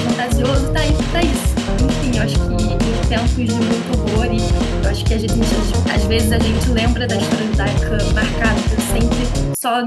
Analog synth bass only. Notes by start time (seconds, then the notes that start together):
0.54 D#1
0.89 D#1
1.23 A#1
1.68 D#1
2.13 D#1
2.35 F1
2.70 F1
3.03 C2
4.16 F1
4.50 F1
4.83 C2
5.29 F1
5.74 F2
5.96 D#1
6.31 D#1
6.64 A#1
7.77 D#1
8.11 D#1
8.45 A#1
8.90 D#1
9.35 D#1